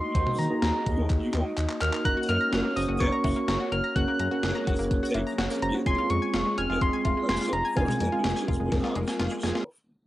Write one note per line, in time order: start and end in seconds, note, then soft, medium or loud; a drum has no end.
0.00 5.82 A#3 medium
0.00 2.02 D#4 medium
0.00 3.92 F#4 medium
0.00 2.02 D#5 medium
0.00 0.40 C6 loud
0.15 0.24 D#2 loud
0.15 0.45 A#3 medium
0.15 0.45 D#4 medium
0.15 0.45 F#4 medium
0.15 0.45 C5 medium
0.15 kick loud
0.15 closed hi-hat medium
0.27 mid tom loud
0.39 0.48 D#3 loud
0.39 1.34 A#5 medium
0.39 closed hi-hat medium
0.50 1.31 A#3 medium
0.50 1.31 D#4 medium
0.50 1.31 F#4 medium
0.50 1.31 G#4 medium
0.62 0.71 D#2 loud
0.62 snare loud
0.62 closed hi-hat medium
0.86 0.95 D#2 loud
0.86 kick loud
0.86 closed hi-hat medium
0.98 1.07 D#2 loud
1.10 1.19 D#2 loud
1.10 kick loud
1.10 clap medium
1.10 closed hi-hat medium
1.34 1.43 D#2 loud
1.34 clap medium
1.34 closed hi-hat medium
1.58 1.67 D#2 loud
1.58 clap medium
1.58 closed hi-hat medium
1.70 clap medium
1.81 1.90 D#2 loud
1.81 2.01 A#3 medium
1.81 2.01 D#4 medium
1.81 2.01 F#4 medium
1.81 2.01 A#4 medium
1.81 2.07 F6 loud
1.81 clap loud
1.81 closed hi-hat medium
1.93 clap loud
2.05 2.14 F#1 loud
2.05 2.65 A#3 medium
2.05 2.65 C#4 medium
2.05 5.82 C#4 medium
2.05 2.65 F#4 medium
2.05 2.65 A#4 medium
2.05 5.82 C#5 medium
2.05 2.14 A#5 loud
2.05 2.28 F#6 loud
2.05 kick loud
2.05 closed hi-hat medium
2.17 2.26 F#4 medium
2.29 2.38 F#2 loud
2.29 2.38 A#3 medium
2.29 2.78 F6 loud
2.29 closed hi-hat medium
2.41 2.50 A#5 medium
2.53 2.62 F#1 loud
2.53 2.61 F#4 medium
2.53 snare loud
2.53 closed hi-hat medium
2.65 2.73 A#3 medium
2.76 2.86 F#1 loud
2.76 2.87 A#3 medium
2.76 2.87 C#4 medium
2.76 2.87 F#4 medium
2.76 2.87 C5 medium
2.76 2.85 A#5 loud
2.76 3.02 D#6 loud
2.76 closed hi-hat medium
2.88 2.98 F#1 loud
2.88 3.69 A#3 medium
2.88 3.69 C#4 medium
2.88 2.97 F#4 medium
2.88 3.69 F#4 medium
2.88 3.69 A#4 medium
3.00 3.09 F#1 loud
3.00 3.09 A#3 medium
3.00 3.73 C#6 loud
3.00 kick loud
3.00 closed hi-hat medium
3.12 3.21 A#5 medium
3.24 3.33 F#1 loud
3.24 3.33 F#4 medium
3.24 kick medium
3.24 closed hi-hat medium
3.24 cowbell medium
3.36 3.45 A#3 medium
3.48 3.57 F#1 loud
3.48 3.57 A#5 loud
3.48 snare loud
3.48 closed hi-hat medium
3.60 3.69 F#4 medium
3.72 3.81 F#1 loud
3.72 3.81 A#3 medium
3.72 3.97 F6 loud
3.72 closed hi-hat medium
3.84 3.92 A#5 medium
3.96 4.05 F#1 loud
3.96 4.26 A#3 medium
3.96 4.26 C#4 medium
3.96 4.04 F#4 loud
3.96 4.26 F#4 medium
3.96 5.84 G#4 medium
3.96 4.26 A#4 medium
3.96 4.91 F#6 loud
3.96 kick loud
3.96 closed hi-hat medium
4.08 4.16 A#3 medium
4.19 4.28 F#2 loud
4.19 4.28 A#5 medium
4.19 closed hi-hat medium
4.31 5.12 A#3 medium
4.31 5.12 C#4 medium
4.31 4.40 F#4 medium
4.31 5.12 F#4 medium
4.31 5.12 A#4 medium
4.43 4.52 F#1 loud
4.43 snare loud
4.43 closed hi-hat medium
4.55 4.64 A#5 medium
4.67 4.76 F#1 loud
4.67 4.76 F#4 medium
4.67 kick loud
4.67 closed hi-hat medium
4.79 4.88 F#1 loud
4.79 4.88 A#3 medium
4.91 5.00 F#1 loud
4.91 kick loud
4.91 closed hi-hat medium
5.03 5.12 F#4 medium
5.14 5.24 F#1 loud
5.14 5.24 A#3 medium
5.14 closed hi-hat medium
5.14 cowbell medium
5.27 5.35 A#5 medium
5.38 5.47 F#1 loud
5.38 5.47 F#4 medium
5.38 snare loud
5.38 closed hi-hat medium
5.51 5.59 A#3 medium
5.62 5.71 F#1 loud
5.62 5.82 A#3 medium
5.62 5.82 C#4 medium
5.62 5.82 F#4 medium
5.62 5.82 C5 medium
5.62 5.73 A#5 medium
5.62 5.71 A#5 loud
5.62 closed hi-hat medium
5.75 5.83 F#4 medium
5.86 5.95 F1 loud
5.86 9.63 G#3 medium
5.86 6.46 G#3 medium
5.86 9.63 C4 medium
5.86 6.46 C4 medium
5.86 9.63 F4 medium
5.86 6.46 F4 medium
5.86 7.75 G#4 medium
5.86 6.46 G#4 medium
5.86 5.95 G#5 loud
5.86 6.12 C6 loud
5.86 kick loud
5.86 closed hi-hat medium
5.98 6.07 F4 medium
6.10 6.19 F2 loud
6.10 6.19 G#3 medium
6.10 6.59 C#6 loud
6.10 closed hi-hat medium
6.22 6.31 G#5 medium
6.34 6.43 F1 loud
6.34 6.43 F4 medium
6.34 snare loud
6.34 closed hi-hat medium
6.46 6.54 G#3 medium
6.58 6.67 F1 loud
6.58 6.68 G#3 medium
6.58 6.68 C4 medium
6.58 6.68 F4 medium
6.58 6.68 G#4 medium
6.58 6.66 G#5 loud
6.58 6.83 F6 loud
6.58 closed hi-hat medium
6.69 6.78 F1 loud
6.69 7.50 G#3 medium
6.69 7.50 C4 medium
6.69 6.78 F4 medium
6.69 7.50 F4 medium
6.69 7.50 G#4 medium
6.81 6.90 F1 loud
6.81 6.90 G#3 medium
6.81 7.29 C6 loud
6.81 kick loud
6.81 closed hi-hat medium
6.93 7.02 G#5 medium
7.05 7.14 F1 loud
7.05 7.14 F4 medium
7.05 kick medium
7.05 closed hi-hat medium
7.05 cowbell medium
7.17 7.26 G#3 medium
7.29 7.38 F1 loud
7.29 7.38 G#5 loud
7.29 7.55 C6 loud
7.29 snare loud
7.29 closed hi-hat medium
7.41 7.50 F4 medium
7.53 7.62 F1 loud
7.53 7.62 G#3 medium
7.53 7.78 A#5 loud
7.53 closed hi-hat medium
7.65 7.73 G#5 medium
7.77 7.86 F1 loud
7.77 8.07 G#3 medium
7.77 8.07 C4 medium
7.77 7.85 F4 loud
7.77 8.07 F4 medium
7.77 8.07 G#4 medium
7.77 9.65 A#4 medium
7.77 9.20 G#5 loud
7.77 kick loud
7.77 closed hi-hat medium
7.88 7.97 G#3 medium
7.88 mid tom loud
8.00 8.09 F2 loud
8.00 8.09 G#5 medium
8.00 closed hi-hat medium
8.12 8.93 G#3 medium
8.12 8.93 C4 medium
8.12 8.21 F4 medium
8.12 8.93 F4 medium
8.12 8.93 G#4 medium
8.24 8.33 F1 loud
8.24 snare loud
8.24 closed hi-hat medium
8.36 8.45 G#5 medium
8.48 8.57 F1 loud
8.48 8.57 F4 medium
8.48 kick loud
8.48 closed hi-hat medium
8.60 8.69 F1 loud
8.60 8.69 G#3 medium
8.72 8.81 F1 loud
8.72 kick loud
8.72 snare medium
8.72 closed hi-hat medium
8.84 8.92 F4 medium
8.84 snare medium
8.95 9.05 F1 loud
8.95 9.04 G#3 medium
8.95 closed hi-hat medium
9.08 9.16 G#5 medium
9.08 snare medium
9.19 9.28 F1 loud
9.19 9.28 F4 medium
9.19 snare medium
9.19 closed hi-hat medium
9.31 9.40 G#3 medium
9.43 9.52 F1 loud
9.43 9.63 G#3 medium
9.43 9.63 C4 medium
9.43 9.63 F4 medium
9.43 9.63 G#4 loud
9.43 9.52 G#5 medium
9.43 snare loud
9.43 closed hi-hat medium
9.55 9.64 F4 medium
9.55 snare loud